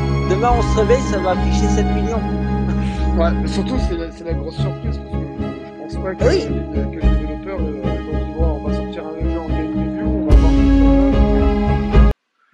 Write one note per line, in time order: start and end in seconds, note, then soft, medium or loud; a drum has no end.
0.00 0.39 C#2 medium
0.00 0.40 C#2 medium
0.00 0.19 G#3 soft
0.00 0.44 G#3 soft
0.00 0.19 E4 soft
0.00 0.44 E4 soft
0.00 0.21 G#4 soft
0.00 0.21 G#5 soft
0.00 0.48 C#6 medium
0.20 0.47 G#3 soft
0.20 0.48 E4 soft
0.20 0.48 G#4 soft
0.20 0.47 G#5 soft
0.48 1.21 C2 medium
0.48 0.74 G#3 soft
0.48 3.45 G#3 medium
0.48 0.74 D#4 soft
0.48 3.45 D#4 medium
0.48 0.75 G#4 medium
0.48 0.75 G#5 medium
0.48 1.30 C6 medium
0.48 taiko medium
0.75 1.02 G#3 soft
0.75 1.02 D#4 soft
0.75 1.03 G#4 soft
0.75 1.03 G#5 soft
1.03 1.29 G#3 soft
1.03 1.29 D#4 soft
1.03 1.30 G#4 soft
1.03 1.31 G#5 soft
1.30 2.03 C2 medium
1.30 1.55 G#3 soft
1.30 1.55 D#4 soft
1.30 1.58 G#4 soft
1.30 2.14 F#5 medium
1.30 1.59 G#5 soft
1.56 1.84 G#3 soft
1.56 1.84 D#4 soft
1.60 1.86 G#4 soft
1.60 1.86 G#5 soft
1.85 2.10 G#3 soft
1.85 2.10 D#4 soft
1.85 2.12 G#4 soft
1.85 2.12 G#5 soft
2.11 2.85 C2 soft
2.11 2.37 G#3 soft
2.11 2.37 D#4 soft
2.11 2.39 G#4 soft
2.11 3.49 G#5 medium
2.11 2.40 G#5 soft
2.38 2.65 G#3 soft
2.38 2.65 D#4 soft
2.38 2.65 G#4 soft
2.38 2.66 G#5 soft
2.66 2.93 G#3 soft
2.66 2.92 D#4 soft
2.66 2.92 G#4 soft
2.66 2.92 G#5 soft
2.93 3.66 C2 soft
2.93 3.20 G#3 soft
2.93 3.20 D#4 soft
2.93 3.20 G#4 soft
2.93 3.21 G#5 soft
3.21 3.47 G#3 soft
3.21 3.47 D#4 soft
3.21 3.47 G#4 soft
3.21 3.48 G#5 soft
3.48 3.75 G#3 soft
3.48 3.75 D#4 soft
3.48 3.75 G#4 soft
3.48 3.76 G#5 soft
3.75 3.83 C#2 soft
3.75 3.84 C#2 soft
3.75 6.99 G#3 soft
3.75 6.99 E4 soft
3.75 4.01 G#4 soft
3.75 4.01 E5 soft
3.75 7.00 G#5 soft
3.75 taiko soft
4.30 4.38 C#2 soft
4.30 4.39 G#4 soft
4.30 4.40 C#5 soft
4.57 4.65 C#2 soft
4.57 4.84 G#4 soft
4.57 4.83 E5 soft
4.84 4.92 C#2 soft
4.84 4.94 G#4 soft
4.84 4.94 E5 soft
5.12 5.20 C#2 soft
5.12 5.20 G#4 soft
5.12 5.21 C#5 soft
5.38 5.47 C#2 soft
5.38 5.64 G#4 soft
5.38 5.66 E5 soft
5.93 6.01 C#2 soft
5.93 6.02 C#2 soft
5.93 6.01 G#4 soft
5.93 6.04 C#5 soft
6.19 6.28 C#2 soft
6.19 6.29 C#2 medium
6.19 6.46 G#4 soft
6.19 6.46 E5 medium
6.47 6.55 C#2 soft
6.47 6.57 C#2 soft
6.47 6.56 G#4 soft
6.47 6.56 E5 soft
6.74 6.83 C#2 soft
6.74 6.83 G#4 soft
6.74 6.82 C#5 soft
7.02 7.11 C2 medium
7.02 7.11 C2 soft
7.02 9.17 G#3 medium
7.02 9.21 D#4 soft
7.02 7.28 G#4 medium
7.02 7.28 D#5 medium
7.02 10.07 G#5 soft
7.02 taiko soft
7.56 7.65 C2 soft
7.56 7.66 C2 soft
7.56 7.65 G#4 soft
7.56 7.64 C5 soft
7.84 7.92 C2 medium
7.84 7.93 C2 medium
7.84 8.10 G#4 medium
7.84 8.10 D#5 medium
8.12 8.20 C2 soft
8.12 8.20 G#4 soft
8.12 8.21 D#5 soft
8.39 8.47 C2 soft
8.39 8.48 G#4 soft
8.39 8.50 C5 soft
8.66 8.74 C2 soft
8.66 8.92 G#4 soft
8.66 8.93 D#5 soft
9.21 9.29 C2 soft
9.21 9.47 E4 medium
9.21 9.31 G#4 soft
9.21 9.31 C5 soft
9.21 9.48 E5 soft
9.48 9.56 C2 soft
9.48 9.57 C2 soft
9.48 10.29 D#4 medium
9.48 9.75 G#4 soft
9.48 9.74 D#5 medium
9.75 9.83 C2 soft
9.75 9.85 C2 soft
9.75 9.84 G#4 soft
9.75 9.83 D#5 soft
10.02 10.10 C2 soft
10.02 10.12 C2 soft
10.02 10.11 G#4 soft
10.02 10.12 C5 soft
10.30 10.38 C#2 medium
10.30 10.39 C#2 medium
10.30 11.08 C#3 medium
10.30 12.11 G#3 medium
10.30 11.13 C#4 medium
10.30 12.11 E4 medium
10.30 10.56 G#4 medium
10.30 12.11 G#4 medium
10.30 11.12 C#5 medium
10.30 10.57 C#5 medium
10.30 12.11 G#5 medium
10.30 concert bass drum medium
10.30 taiko loud
10.30 crash medium
10.57 10.65 C#2 medium
10.57 10.66 C#2 soft
10.57 10.66 G#4 soft
10.57 10.66 E5 medium
10.57 10.68 G#5 soft
10.85 10.93 C#2 soft
10.85 10.94 C#2 medium
10.85 10.94 G#4 medium
10.85 10.94 C#5 medium
10.85 10.94 E5 medium
11.12 11.20 C#2 medium
11.12 11.77 G#3 medium
11.12 11.94 G#4 medium
11.12 11.38 G#4 medium
11.12 11.38 C#5 medium
11.12 taiko medium
11.39 11.47 C#2 medium
11.39 11.48 C#2 medium
11.39 11.49 G#4 medium
11.39 11.48 E5 medium
11.39 11.48 G#5 medium
11.66 11.75 C#2 medium
11.66 11.76 G#4 medium
11.66 11.76 C#5 medium
11.66 11.74 E5 medium
11.94 12.02 C#2 medium
11.94 12.11 G#3 medium
11.94 12.11 G#4 medium
11.94 12.11 C#5 medium
11.94 taiko loud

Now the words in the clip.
demain on se réveille ça va afficher 7 millions Ouais, mais surtout, c'est la, c'est la grosse surprise parce que je, je pense pas que, Oui. les, que les développeurs euh, ils ont dit ouais, on va sortir un jeu en game preview, on va voir ce que ça donne, tu vois.